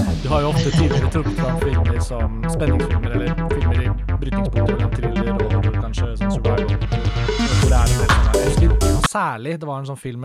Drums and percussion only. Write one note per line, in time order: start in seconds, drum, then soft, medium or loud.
0.91 cross-stick medium
1.62 cross-stick medium
2.80 cross-stick medium
3.51 cross-stick medium
4.69 cross-stick medium
5.40 cross-stick medium
6.58 cross-stick medium
7.28 cross-stick medium
7.63 kick loud
7.63 cross-stick medium
7.63 crash loud
7.86 open hi-hat loud
7.99 cross-stick soft
8.10 kick loud
8.10 clap loud
8.34 cross-stick medium
8.34 open hi-hat loud
8.47 cross-stick medium
8.57 kick loud
8.70 cross-stick soft
8.81 open hi-hat loud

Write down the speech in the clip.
du har jo ofte tidligere trukket fram filmer som spenningsfilmer, eller filmer i brytningspunktet mellom thriller og horror, kanskje, sånn survival. Eh, hvor det er en del sånne Jeg husker særlig det var en sånn film